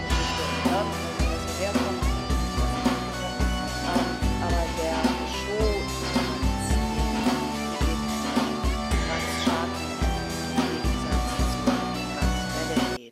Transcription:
Already playing: B4
0.08 E2 B2 E3 G3 B3 E4 G4 E5, kick, crash
0.24 snare, tambourine
0.35 E2 B2 E3 G3 B3 G4, open hi-hat, tambourine
0.51 snare
0.63 E2 B2 E3 G3 B3 G4, snare, open hi-hat, tambourine
0.91 E2 B2 E3 G3 B3 G4 D5, open hi-hat, tambourine
1.19 E2 B2 E3 G3 B3 G4 E5, kick, open hi-hat
1.34 tambourine
1.47 E2 B2 E3 G3 B3 G4, open hi-hat
1.60 E5
1.74 E2 B2 E3 G3 B3 G4, snare, open hi-hat, tambourine
2.01 B1 E2 B2 E3 G3 B3 G4 D5, kick, open hi-hat, tambourine
2.29 B1 B2 F#3 B3 D4 F#4 D5, kick, open hi-hat
2.44 tambourine
2.55 B1 B2 F#3 B3 D4 F#4, kick, open hi-hat, tambourine
2.72 snare
2.83 B2 F#3 B3 D4 F#4, snare, open hi-hat, tambourine
3.11 B2 F#3 B3 D4 F#4 F#5, open hi-hat, tambourine
3.38 B1 B2 F#3 B3 D4 F#4 F#5, kick, open hi-hat, tambourine
3.53 tambourine
3.66 B2 F#3 B3 D4 F#4, open hi-hat
3.82 snare
3.93 B2 F#3 B3 D4 F#4, snare, open hi-hat, tambourine
4.21 G2 B2 F#3 B3 D4 F#4 A4, kick, open hi-hat, tambourine
4.48 C2 C3 E3 G3 C4 E4 G4 E5, kick, open hi-hat
4.63 snare, tambourine
4.76 C3 E3 G3 C4 G4, open hi-hat, tambourine
4.90 snare
5.04 C3 E3 G3 C4 G4, snare, open hi-hat, tambourine
5.32 C3 E3 G3 C4 G4 B4, open hi-hat, tambourine
5.59 C2 C3 E3 G3 C4 G4 C5, kick, open hi-hat, tambourine
5.73 tambourine
5.86 C3 E3 G3 C4 G4, open hi-hat
6.01 C5, snare
6.14 C3 E3 G3 C4 G4, snare, open hi-hat, tambourine
6.41 G2 C3 E3 G3 C4 G4 A4, kick, open hi-hat, tambourine
6.69 D2 D3 A3 D4 F#4 D5, kick, open hi-hat, tambourine
6.83 tambourine
6.96 D2 D3 A3 D4 F#4, kick, open hi-hat, tambourine
7.10 snare, tambourine
7.24 D3 A3 D4 F#4, snare, open hi-hat, tambourine
7.51 D3 A3 D4 F#4 D5, open hi-hat, tambourine
7.67 tambourine
7.74 B4
7.80 D2 D3 A3 D4 F#4 D5, kick, open hi-hat
7.94 tambourine
8.07 D3 A3 D4 F#4, open hi-hat
8.22 snare, tambourine
8.35 D3 A3 D4 F#4, snare, open hi-hat, tambourine
8.63 D2 D3 A3 D4 F#4 D5, kick, open hi-hat, tambourine
8.89 E2 B2 E3 G3 B3 E4 G4 E5, kick, crash
9.05 tambourine
9.18 E2 B2 E3 G3 B3 G4, open hi-hat, tambourine
9.45 E2 B2 E3 G3 B3 G4, snare, open hi-hat, tambourine
9.72 E2 B2 E3 G3 B3 G4 E5, open hi-hat, tambourine
9.99 E2 B2 E3 G3 B3 G4 G5, kick, open hi-hat, tambourine
10.14 tambourine
10.26 E2 B2 E3 G3 B3 G4, open hi-hat
10.45 G5
10.55 E2 B2 E3 G3 B3 G4, snare, open hi-hat, tambourine
10.82 C2 E2 B2 E3 G3 B3 G4 D5, kick, open hi-hat, tambourine
11.09 B1 B2 F#3 B3 D4 F#4, kick, open hi-hat
11.13 B3 D4 D5
11.25 snare, tambourine
11.38 B1 B2 F#3 B3 D4 F#4, kick, open hi-hat, tambourine
11.65 B2 F#3 B3 D4 F#4, snare, open hi-hat, tambourine
11.93 B2 F#3 B3 D4 F#4 E5, open hi-hat, tambourine
12.15 E5
12.21 B1 B2 F#3 B3 D4 F#4 F#5, kick, open hi-hat
12.36 tambourine
12.48 B2 F#3 B3 D4 F#4, open hi-hat
12.66 F#5
12.76 B2 F#3 B3 D4 F#4, snare, open hi-hat, tambourine
12.92 tambourine

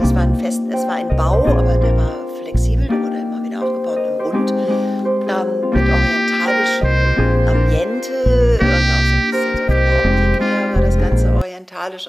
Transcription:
Already playing: C4 F4 A#4 C5
0.00 C2 A#3 D4 D#4 G4
0.73 C5 G5
1.10 C2 A#4 D#5
1.33 G4 C5
1.44 A#1 C4 D4 F4 G#4
1.81 C4 D4 F4 A#4
2.54 A#1
2.89 A#3 D4 D#4 G4
3.61 G4 C5
3.96 A#4 D#5
4.19 G4 C5
4.32 G#3 C4 D#4 G4
4.68 G#3 C4 D#4 G4
5.05 G4 C5
5.26 D#4 G#4
5.62 C4 F4
5.72 C2 A#3 D4 D#4 G4
6.45 A#4 C5 G5
6.81 C2 A#4 C5 D#5
7.04 G4 C5
7.16 A#1 C4 D4 F4 G#4
7.52 C4 D4 F4 A#4
8.26 A#1
8.60 C2 A#3 D4 D#4 G4
9.32 G4 A#4 C5
9.54 muted fingered electric bass stroke
9.68 C2 G4 A#4 D#5
9.91 G4 C5
10.04 F1 G#3 C4 D#4 G4
10.39 G#3 C4 D#4 F4 G4
10.76 F1 G4 C5
10.98 D#4 G#4
11.12 A#1
11.34 C4 F4

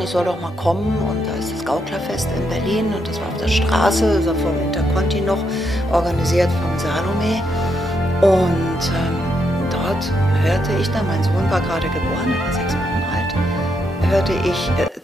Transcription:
Already playing: G2 G3 B3 D4 G4 D5
0.16 G2 G4
0.38 G2 G4
0.60 G2 B3 G4
0.65 D3 G3
0.69 A3
0.74 D4
0.78 A3 G4 G5
0.83 D2 A4
1.04 G4 D5
1.26 D2 E4 A4 G5
1.49 G4 D5
1.70 D2 D4 A4 G5
1.93 C4 G4 D5
1.98 E3
2.02 G#3
2.06 B3
2.11 E1 E2 B3 E4 G#4
2.15 G#4 E5
2.37 E4 G#4 B4
2.57 E2 A3 E4 G#4 E5
2.80 G#3 E4 G#4 B4
3.01 E2 E4 G#4 E5
3.22 B3 E4 G#4 B4
3.28 D3 G#3
3.33 A3
3.37 D4
3.41 A3 G4 A4
3.45 D2 A4 G5
3.67 G4 D5
3.87 D2 E4 A4 G5
4.11 G4 D5
4.33 D2 D4 A4 G5
4.55 G4 D5
4.59 D3
4.64 A3
4.68 D4
4.73 D2 A3 D4 F#4
4.77 D2 D3 A4 F#5
4.98 F#4 D5
5.20 D2 A3 D4 A4 F#5
5.42 F#4
5.47 C3 D5
5.54 C4
5.58 E4
5.62 C2 A#3 E4 G4
5.67 C5 G5
5.87 G4 A#4 E5
6.09 F1 F2 A3 C4 F4 A4 F5 A5, triangle
6.32 C4 F4 A4 F5
6.53 F1 F2 F4 A4 D5 A5
6.76 F4 A4 F5
6.97 F1 F2 F4 A4 C5 A5
7.19 F4 A4 F5
7.30 A#4
7.42 F1 F2 A3 D4 F4 A4 F5
7.65 D4 A4 A5
7.87 F1 F2 A3 F4 F5
8.08 D4 A4 A5
8.30 F1 F2 A3 F4 D5 F5
8.52 D4 G4 A4 A5
8.74 F1 F2 A3 C4 F4 A4 F5 A5 C6
8.95 C4 A4 A5
9.18 F1 F2 A3 F4 D5 C6
9.40 C4 A4 A5
9.62 F1 F2 A3 F4 C5 C6
9.85 C4 A4 A5
9.92 A#4
10.06 G1 G2 G3 A#3 D4 A4 G5 A#5
10.29 A#3 G4 A#5
10.50 G1 G2 G3 D4 G4 G5
10.73 A#3 G4 A#4 A#5
10.95 G1 G2 G3 D4 G5
11.16 A#3 G4 A#4 A#5
11.37 F1 F2 A3 C4 F4 C5 F5 A5
11.59 F1 F2 A3 C4
11.81 F1 F2 F3 F4
12.02 F1 F2 C4
12.26 F1 F2 A3 C5 D#5
12.41 F5
12.47 F1 F2 F3 A4
12.55 G5
12.69 F1 F2 D4 F5 A5
12.91 F1 F2 A3 D4
13.13 F1 F2 F3 F4
13.34 F1 F2 D4 A4 C5
13.56 F1 F2 A3 D5
13.79 F1 F2 F3 G4
13.99 F1 F2 C4 F4 A4 F5 A5 C6
14.03 A3 C4
14.22 F1 F2 A3 C4
14.45 F1 F2 F3 F4 D5
14.67 F1 F2 C4 A4

